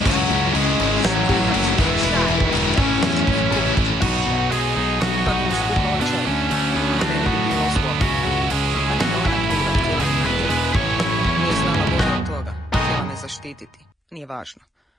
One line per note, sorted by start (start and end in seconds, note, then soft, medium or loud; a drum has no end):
0.04 0.25 C#2 loud
0.04 0.52 C#3 loud
0.04 0.52 F#3 medium
0.04 0.30 G#3 loud
0.04 0.29 C#4 loud
0.04 0.28 E4 medium
0.04 0.54 F#4 loud
0.04 kick loud
0.04 crash loud
0.28 0.49 C#2 loud
0.28 0.53 G#3 medium
0.28 0.54 C#4 medium
0.28 0.55 E4 medium
0.28 crash medium
0.53 0.74 C#2 medium
0.53 1.02 C#3 medium
0.53 0.79 G#3 loud
0.53 1.01 G#3 medium
0.53 0.78 C#4 loud
0.53 0.78 E4 loud
0.53 1.00 G#4 loud
0.53 crash medium
0.78 0.99 G#1 loud
0.78 1.03 G#3 medium
0.78 1.03 C#4 medium
0.78 1.05 E4 medium
0.78 crash medium
1.03 1.24 A1 loud
1.03 1.53 A2 medium
1.03 1.51 E3 medium
1.03 1.75 F#3 medium
1.03 1.29 A3 loud
1.03 1.28 C#4 loud
1.03 1.26 E4 loud
1.03 1.74 F#4 loud
1.03 snare loud
1.03 crash medium
1.28 1.48 A1 loud
1.28 1.52 A3 medium
1.28 1.52 C#4 medium
1.28 1.53 E4 medium
1.28 kick medium
1.28 crash medium
1.52 1.73 F#1 loud
1.52 1.76 A2 medium
1.52 1.76 E3 medium
1.52 1.76 A3 medium
1.52 1.77 C#4 medium
1.52 1.75 E4 medium
1.52 crash medium
1.77 1.98 E1 medium
1.77 2.00 E3 medium
1.77 2.74 E3 medium
1.77 2.01 G#3 medium
1.77 2.02 B3 medium
1.77 2.03 E4 medium
1.77 2.47 E4 medium
1.77 kick loud
1.77 crash medium
2.02 2.23 E1 loud
2.02 2.50 E3 loud
2.02 2.27 G#3 loud
2.02 2.26 B3 medium
2.02 2.25 E4 loud
2.02 crash medium
2.26 2.48 E1 medium
2.26 2.50 G#3 medium
2.26 2.52 B3 medium
2.26 2.52 E4 medium
2.26 crash medium
2.40 kick medium
2.47 2.81 D#4 medium
2.51 2.72 E1 medium
2.51 2.75 E3 medium
2.51 2.75 G#3 loud
2.51 2.76 B3 medium
2.51 2.75 E4 loud
2.51 crash medium
2.77 2.97 A1 medium
2.77 3.53 A2 medium
2.77 3.51 E3 medium
2.77 3.28 A3 medium
2.77 3.27 C#4 medium
2.77 3.73 C#4 medium
2.77 3.26 E4 medium
2.77 3.73 C#5 medium
2.77 kick loud
2.77 crash medium
3.02 3.22 E2 medium
3.02 snare loud
3.02 crash medium
3.27 3.47 A1 medium
3.27 3.52 A3 medium
3.27 3.53 C#4 medium
3.27 3.53 E4 medium
3.27 kick medium
3.27 crash medium
3.50 3.71 A1 loud
3.50 3.99 A2 medium
3.50 4.00 E3 medium
3.50 4.01 A3 medium
3.50 4.01 C#4 medium
3.50 crash medium
3.54 4.01 E4 medium
3.65 snare soft
3.76 3.97 A1 medium
3.76 4.01 A3 medium
3.76 4.00 C#4 medium
3.76 4.00 E4 medium
3.76 kick medium
3.76 crash medium
4.00 4.25 B1 medium
4.00 4.50 B2 medium
4.00 4.27 F#3 medium
4.00 4.26 B3 medium
4.00 4.25 D#4 loud
4.00 4.48 F#4 medium
4.00 4.52 F#5 loud
4.00 kick loud
4.00 crash loud
4.26 4.49 B1 medium
4.26 4.51 F#3 medium
4.26 4.52 B3 medium
4.26 4.52 D#4 medium
4.51 4.74 B1 medium
4.51 4.77 B2 medium
4.51 4.77 F#3 medium
4.51 5.50 G#3 medium
4.51 4.76 B3 medium
4.51 4.75 D#4 medium
4.51 4.98 G#4 medium
4.51 4.98 G#5 medium
4.51 open hi-hat medium
4.76 4.99 B1 medium
4.76 5.00 B2 medium
4.76 5.01 F#3 medium
4.76 5.01 B3 medium
4.76 5.02 D#4 medium
5.01 5.24 B1 medium
5.01 5.27 B2 medium
5.01 5.26 F#3 medium
5.01 5.25 B3 medium
5.01 5.25 D#4 medium
5.01 5.76 F#4 medium
5.01 5.97 F#4 medium
5.01 6.04 F#5 loud
5.01 snare medium
5.01 open hi-hat medium
5.26 5.49 B1 medium
5.26 5.50 B2 medium
5.26 5.51 F#3 medium
5.26 5.51 B3 medium
5.26 5.52 D#4 medium
5.26 kick medium
5.50 5.74 A1 medium
5.50 5.75 B2 medium
5.50 5.75 F#3 medium
5.50 5.76 G#3 medium
5.50 5.75 B3 medium
5.50 5.75 D#4 medium
5.50 open hi-hat medium
5.76 5.99 D2 medium
5.76 6.00 D3 medium
5.76 6.01 F#3 medium
5.76 6.01 A3 medium
5.76 6.02 D4 medium
5.76 kick loud
6.01 6.24 B2 medium
6.01 6.49 D3 medium
6.01 6.26 F#3 medium
6.01 6.26 A3 loud
6.01 6.24 D4 medium
6.01 6.27 D5 medium
6.01 open hi-hat medium
6.26 6.49 D2 medium
6.26 6.50 F#3 medium
6.26 6.50 A3 medium
6.26 6.97 C#4 medium
6.26 6.51 D4 medium
6.26 7.01 C#5 medium
6.50 6.74 D2 medium
6.50 6.76 D3 medium
6.50 6.76 F#3 medium
6.50 6.75 A3 medium
6.50 6.74 D4 medium
6.50 open hi-hat medium
6.75 6.98 D2 medium
6.75 6.99 D3 medium
6.75 7.00 F#3 medium
6.75 7.00 A3 medium
6.75 7.24 B3 medium
6.75 7.01 D4 medium
7.00 7.24 D2 medium
7.00 7.26 D3 medium
7.00 7.25 F#3 medium
7.00 7.24 A3 medium
7.00 7.23 D4 medium
7.00 7.25 D4 medium
7.00 8.00 F#4 medium
7.00 7.24 D5 medium
7.00 snare loud
7.00 open hi-hat soft
7.25 7.49 A2 medium
7.25 7.48 D3 medium
7.25 7.50 F#3 medium
7.25 7.50 A3 medium
7.25 7.74 B3 medium
7.25 7.51 D4 medium
7.25 7.72 F#4 medium
7.25 7.72 F#5 medium
7.25 kick medium
7.50 7.74 D2 medium
7.50 7.98 D3 medium
7.50 7.76 F#3 medium
7.50 7.75 A3 medium
7.50 7.74 D4 medium
7.50 open hi-hat medium
7.75 7.99 D2 medium
7.75 8.00 F#3 medium
7.75 7.99 A3 medium
7.75 8.00 B3 medium
7.75 7.99 D4 medium
7.75 kick medium
7.99 8.23 C#2 medium
7.99 8.49 C#3 medium
7.99 8.26 G#3 medium
7.99 8.25 C#4 loud
7.99 8.25 E4 loud
7.99 8.47 F#4 medium
7.99 8.47 F#5 medium
7.99 kick loud
7.99 open hi-hat medium
8.25 8.48 C#2 medium
8.25 8.50 G#3 medium
8.25 8.50 C#4 medium
8.25 8.52 E4 medium
8.50 8.73 C#2 medium
8.50 8.76 C#3 medium
8.50 8.76 G#3 medium
8.50 8.75 C#4 medium
8.50 8.75 E4 medium
8.50 8.97 G#4 medium
8.50 9.00 G#5 medium
8.50 open hi-hat medium
8.75 8.98 C#2 medium
8.75 9.00 C#3 medium
8.75 8.99 G#3 medium
8.75 8.99 C#4 medium
8.75 9.01 E4 medium
9.00 9.23 A1 medium
9.00 9.25 A2 loud
9.00 9.25 E3 medium
9.00 9.25 A3 medium
9.00 9.24 C#4 loud
9.00 9.24 E4 loud
9.00 9.23 F#4 medium
9.00 9.26 F#5 medium
9.00 snare loud
9.00 open hi-hat medium
9.25 9.48 A1 medium
9.25 9.74 A2 medium
9.25 9.48 E3 medium
9.25 9.49 A3 medium
9.25 9.50 C#4 medium
9.25 9.50 E4 loud
9.25 9.96 E4 medium
9.25 10.03 E5 loud
9.25 kick medium
9.49 9.72 F#1 loud
9.49 9.73 E3 medium
9.49 9.73 A3 medium
9.49 9.74 C#4 medium
9.49 9.73 E4 medium
9.49 open hi-hat medium
9.74 9.97 E1 medium
9.74 9.99 E2 medium
9.74 9.98 E3 medium
9.74 9.98 G#3 medium
9.74 9.99 B3 medium
9.74 9.99 E4 medium
9.74 kick loud
9.99 10.22 C#2 medium
9.99 10.74 E2 medium
9.99 10.47 E3 medium
9.99 10.25 G#3 loud
9.99 10.24 B3 loud
9.99 10.23 E4 loud
9.99 10.23 G#4 medium
9.99 10.26 G#5 loud
9.99 open hi-hat medium
10.24 10.47 E1 medium
10.24 10.48 G#3 medium
10.24 10.48 B3 medium
10.24 10.49 E4 medium
10.24 10.71 B4 medium
10.24 10.76 B5 loud
10.38 snare soft
10.48 10.72 E1 medium
10.48 10.72 E3 medium
10.48 10.72 G#3 medium
10.48 10.73 B3 medium
10.48 10.72 E4 medium
10.48 open hi-hat medium
10.73 10.97 A1 medium
10.73 11.24 A2 medium
10.73 10.97 E3 medium
10.73 10.98 A3 medium
10.73 10.98 C#4 medium
10.73 10.99 E4 medium
10.73 11.70 C#5 medium
10.73 11.71 C#6 medium
10.73 kick loud
10.98 11.22 A1 medium
10.98 11.24 E3 medium
10.98 11.23 A3 medium
10.98 11.23 C#4 medium
10.98 11.22 E4 medium
10.98 snare loud
10.98 open hi-hat soft
11.23 11.47 E2 medium
11.23 11.74 A2 medium
11.23 11.47 E3 medium
11.23 11.48 A3 medium
11.23 11.49 C#4 medium
11.23 11.49 E4 medium
11.23 kick medium
11.49 11.72 A1 loud
11.49 11.97 E3 medium
11.49 11.75 A3 medium
11.49 11.73 C#4 medium
11.49 11.72 E4 medium
11.49 snare medium
11.62 high tom medium
11.74 11.97 C#2 medium
11.74 11.98 A3 medium
11.74 11.98 C#4 medium
11.74 11.97 E4 medium
11.74 mid tom medium
11.87 floor tom loud
11.98 12.13 B1 loud
11.98 12.13 B2 medium
11.98 12.13 D#3 loud
11.98 12.14 F#3 loud
11.98 12.14 G#3 medium
11.98 12.14 B3 loud
11.98 12.14 D#4 loud
11.98 12.14 F#4 loud
11.98 12.13 D#5 loud
11.98 kick loud
11.98 snare medium
12.73 12.97 B1 loud
12.73 12.93 B2 medium
12.73 12.93 D#3 loud
12.73 12.94 F#3 loud
12.73 12.93 G#3 loud
12.73 12.94 B3 loud
12.73 12.94 D#4 loud
12.73 12.94 F#4 medium
12.73 12.96 D#5 medium
12.73 kick loud
12.73 crash medium